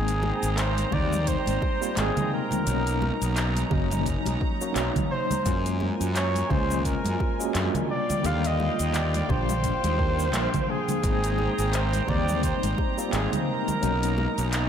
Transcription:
Already playing: G#1 G#3 A#3 C4 D#4 G#4 C5 G5 A#5
0.08 closed hi-hat, shaker
0.23 high bongo, high conga
0.43 G#1, closed hi-hat, shaker
0.58 C5, clap, closed hi-hat, shaker
0.77 closed hi-hat, high conga, shaker
0.91 D#2 G3 A#3 C4 D#4 D5, kick, low conga
1.13 mid tom, shaker
1.27 C5, kick, closed hi-hat, shaker
1.46 G#1, closed hi-hat, high conga, shaker
1.62 kick, high bongo
1.81 G3 A#3 C4 F4, shaker
1.96 G#1 G#3 A#3 C4 D#4 G#4, clap, closed hi-hat, high conga, shaker
2.17 closed hi-hat, mid tom, low conga, shaker
2.33 A#4
2.51 closed hi-hat, mid tom, high conga, low conga, shaker
2.65 B1 F#3 A#3 C#4 D#4 A#5, closed hi-hat, shaker
2.87 closed hi-hat, shaker
3.02 high bongo, high conga
3.22 B1, closed hi-hat, shaker
3.36 clap, closed hi-hat, shaker
3.56 closed hi-hat, high conga, shaker
3.70 F#1 F#3 A#3 C#4 D#4, kick, high bongo, low conga
3.91 closed hi-hat, mid tom, shaker
4.06 kick, closed hi-hat, shaker
4.25 B1, closed hi-hat, high bongo, high conga, shaker
4.41 kick
4.61 F#3 A#3 C#4 F#4, shaker
4.75 B1 F#3 A#3 C#4 D#4, clap, closed hi-hat, high conga, shaker
4.96 kick, closed hi-hat, mid tom, low conga, shaker
5.11 C5
5.31 closed hi-hat, high conga, low conga, shaker
5.44 F#2 G#3 A#3 C#4 F4 A#4 G#5, kick, closed hi-hat, shaker
5.66 closed hi-hat, shaker
5.80 high bongo, high conga
6.01 F#2, closed hi-hat, shaker
6.16 C#5, clap, closed hi-hat, shaker
6.36 closed hi-hat, high conga, shaker
6.48 C#2 G#3 A#3 C#4 F4 C5, kick, low conga
6.71 mid tom, shaker
6.85 A#4, kick, closed hi-hat, shaker
7.04 F#2, closed hi-hat, high conga, shaker
7.20 kick, high bongo
7.39 G#3 A#3 C#4 F#4, shaker
7.54 F#2 G3 A#3 D4 F4, clap, closed hi-hat, high conga, shaker
7.75 closed hi-hat, mid tom, low conga, shaker
7.90 D5 F5 G5
8.10 closed hi-hat, mid tom, high conga, low conga, shaker
8.23 D#2 D3 G3 A#3 F4 F5, closed hi-hat, shaker
8.44 D#5, closed hi-hat, shaker
8.60 high bongo, high conga
8.79 D#2, closed hi-hat, shaker
8.94 D5, clap, closed hi-hat, shaker
9.14 D5, closed hi-hat, high conga, shaker
9.28 A#1 G3 A#3 D4 F4 C5, kick, high bongo, low conga
9.49 closed hi-hat, mid tom, shaker
9.64 kick, closed hi-hat, shaker
9.84 D#2, closed hi-hat, high bongo, high conga, shaker
9.98 G3 A#3 D4 A#4, kick
10.19 shaker
10.33 A#1, clap, closed hi-hat, high conga, shaker
10.54 kick, closed hi-hat, mid tom, low conga, shaker
10.68 F3 A#3 D4 G#4 G5
10.88 closed hi-hat, high conga, low conga, shaker
11.02 G#1 G#3 A#3 C4 D#4 C5 G5 A#5, kick, closed hi-hat, shaker
11.24 closed hi-hat, shaker
11.38 high bongo, high conga
11.58 G#1, closed hi-hat, shaker
11.73 C5, clap, closed hi-hat, shaker
11.93 closed hi-hat, high conga, shaker
12.07 D#2 G3 A#3 C4 D#4 D5, kick, low conga
12.28 mid tom, shaker
12.43 C5, kick, closed hi-hat, shaker
12.63 G#1, closed hi-hat, high conga, shaker
12.78 kick, high bongo
12.97 G3 A#3 C4 F4, shaker
13.12 G#1 G#3 A#3 C4 D#4 G#4, clap, closed hi-hat, high conga, shaker
13.33 closed hi-hat, mid tom, low conga, shaker
13.49 A#4
13.68 closed hi-hat, mid tom, high conga, low conga, shaker
13.81 B1 F#3 A#3 C#4 D#4, closed hi-hat, shaker
14.03 closed hi-hat, shaker
14.18 high bongo, high conga
14.38 B1, closed hi-hat, shaker
14.53 clap, closed hi-hat, shaker

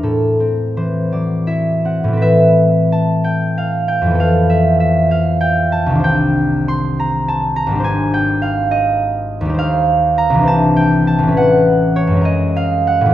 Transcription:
Already playing: E4 A#4 C5
0.03 A2 A4
0.40 C4
0.77 E3 C5
1.12 F#3 D5
1.47 E4 E5
1.85 C4 F#5
2.04 A2
2.08 E3
2.13 C4
2.17 B4
2.22 E5
2.92 A5
3.24 G5
3.58 F5
3.88 G5
4.02 F2
4.06 E3
4.11 B3
4.15 A4
4.20 F5
4.50 E5
4.80 E5
5.11 F5
5.41 G5
5.72 A5
5.86 C2
5.91 D#3
5.95 D4
6.00 C5
6.04 G5
6.68 C6
7.00 A#5
7.28 A5
7.56 A#5
7.67 G#1
7.71 G3
7.75 D4
7.80 C5
7.84 G#5
8.14 G5
8.42 F5
8.71 D#5
9.41 D#2
9.45 G3 D#4
9.54 C5
9.59 F5
10.18 A#5
10.30 C2
10.34 E3
10.39 D4
10.43 C5
10.47 A5
10.76 G5
11.07 A5
11.19 A1
11.23 E3
11.28 C#4
11.32 B4
11.37 F#5
11.96 C#5
12.07 F#2
12.12 G#3
12.16 C#4
12.21 A#4
12.25 D#5
12.56 F5
12.87 F#5
13.01 A2
13.06 E3 C4

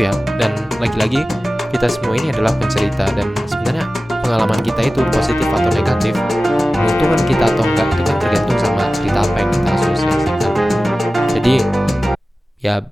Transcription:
Already playing: D4 D5 D6
0.12 C2, high bongo, low bongo, high conga, low timbale, maracas
0.27 D#4 D#5 D#6, high bongo, high conga, high timbale, maracas
0.41 D#3 D#4 D#5, high bongo, high timbale, maracas
0.56 high bongo, high conga, maracas
0.71 A#3 A#4 A#5, high bongo, high conga, high timbale, maracas
0.85 F2 G#3 G#4 G#5, high bongo, high conga, high timbale, maracas
1.00 high bongo, high conga, low conga, high timbale, maracas
1.15 F4 F5 F6, high conga, low conga, maracas
1.29 A#1, high bongo, low bongo, high conga, high timbale, low timbale, maracas
1.44 D4 D5 D6, high bongo, high conga, high timbale, maracas
1.59 high bongo, high conga, high timbale, maracas
1.74 F4 F5 F6, high bongo, high conga, maracas
1.89 D4 D5 D6, high bongo, high conga, high timbale, maracas
2.03 G1 B3 B4 B5, high bongo, high conga, high timbale, maracas
2.18 high bongo, high conga, maracas
2.33 B1 D4 D5 D6, high conga, high timbale, maracas
2.47 C2, high bongo, low bongo, high conga, maracas
2.62 D#4 D#5 D#6, high bongo, high timbale, maracas
2.77 D#3 D#4 D#5, high bongo, high conga, high timbale, maracas
2.92 high bongo, high conga, maracas
3.07 A#3 A#4 A#5, high bongo, high conga, high timbale, maracas
3.21 F2 G#3 G#4 G#5, high bongo, high conga, high timbale, maracas
3.36 high bongo, high conga, low conga, high timbale, maracas
3.51 F4 F5 F6, high conga, low conga, maracas
3.65 A#1, high bongo, low bongo, high conga, high timbale, low timbale, maracas
3.80 D4 D5 D6, high bongo, high conga, high timbale, maracas
3.95 high bongo, high conga, high timbale, maracas
4.09 F4 F5 F6, high bongo, high conga, maracas
4.24 D4 D5 D6, high conga, high timbale, maracas
4.38 G1 B3 B4 B5, high conga, high timbale, maracas
4.49 high conga
4.54 low bongo, high timbale, maracas
4.58 low conga
4.68 B1 D4 D5 D6, low conga, high timbale, maracas
4.78 low conga
4.82 C2, low bongo, low timbale, maracas
4.88 low conga
4.98 F3 D#4 F4 D#5 D#6, low bongo, low conga, low timbale, maracas
5.07 low conga
5.12 D#3 D#4 D#5, cowbell, high conga, low agogo, maracas
5.27 D#3 D#4, high conga, maracas
5.42 G3 G4 A#4, cowbell, high conga, low agogo, maracas
5.56 F2 F3 F4 F5, high conga, low agogo, maracas
5.71 G2 G3, cowbell, high conga, low conga, low agogo, maracas
5.86 G#2 G#3 G#4 C5, high conga, low agogo, maracas
6.00 A#1, cowbell, high conga, low timbale, maracas
6.15 G2 G3 A#3 A#4 D5, cowbell, high conga, low agogo, maracas
6.30 F3 F4, cowbell, high conga, low agogo, maracas
6.44 D3 F3 D4 F4 F5, high conga, low agogo, maracas
6.59 cowbell, high conga, maracas
6.73 G1 F3 B3 F4 B4 D5, cowbell, high conga, low agogo, maracas
6.88 cowbell, high conga, low agogo, maracas
7.02 B3 B4 D5, high conga, maracas
7.17 C2, cowbell, high conga, low timbale, low agogo, maracas
7.32 F3 G3 F4 G4 A#4, cowbell, high conga, low agogo, maracas
7.47 D#3 D#4 D#5, cowbell, low agogo, maracas
7.62 D#3 D#4, high conga, maracas
7.76 G3 G4 A#4, cowbell, high conga, low agogo, maracas
7.91 F2 F3 F4 F5, high conga, low agogo, maracas
8.06 G2 G3, cowbell, high conga, low conga, low agogo, maracas
8.20 G#2 G#3 G#4 C5, high conga, low agogo, maracas
8.35 A#1, cowbell, high conga, low timbale, maracas
8.50 G2 G3 A#3 A#4 D5, cowbell, high conga, low agogo, maracas
8.64 F3 F4, cowbell, high conga, low agogo, maracas
8.79 D3 F3 D4 F4 F5, high conga, low agogo, maracas
8.94 cowbell, high conga, maracas
9.08 G1 F3 B3 F4 B4 D5, cowbell, high conga, low agogo, maracas
9.23 cowbell, high conga, low agogo, maracas
9.38 B3 B4 D5, high conga, maracas
9.52 C2, cowbell, high conga, low agogo, maracas
9.67 F3 G3 F4 G4 A#4, cowbell, high conga, low agogo, maracas
9.82 D#3 D#4 D#5, cowbell, high conga, low agogo, maracas
9.96 D#3 D#4, high conga, maracas
10.11 G3 G4 A#4, cowbell, high conga, low agogo, maracas
10.26 F2 F3 F4 F5, high conga, low agogo, maracas
10.40 G2 G3, cowbell, high conga, low conga, low agogo, maracas
10.55 G#2 G#3 G#4 C5, high conga, low conga, low agogo, maracas
10.70 A#1, cowbell, high conga, low timbale, maracas
10.85 G2 G3 A#3 A#4 D5, cowbell, high conga, low agogo, maracas
10.99 F3 F4, cowbell, high conga, low agogo, maracas
11.14 D3 F3 D4 F4 F5, high conga, low agogo, maracas
11.29 cowbell, high conga, maracas
11.43 G1 B3 B4 D5, cowbell, high conga, low agogo, maracas
11.59 cowbell, high conga, low agogo, maracas
11.73 B3 B4 D5, high conga, maracas
11.87 C2, cowbell, high conga, low timbale, low agogo, maracas
12.02 F3 G3 F4 G4 A#4, cowbell, high conga, low agogo, maracas

